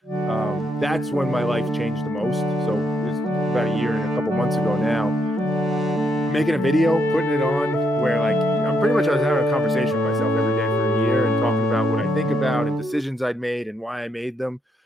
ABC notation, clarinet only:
X:1
M:3/4
L:1/16
Q:1/4=56
K:D
V:1 name="Clarinet"
F,2 A,2 F,2 A,2 F,2 A,2 | F,2 A,2 F,2 A,2 F,2 A,2 | F, A, D F D A, F, A, D F D A, | A, C E G E C A, C F, A, D F |]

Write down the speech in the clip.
um, that's when my life changed the most. So it's about a year and a couple months ago now making a video, putting it on where like I'm pretty much I was having a conversation with myself every day for a year and talking about what I think about and decisions I'd made and why I made them.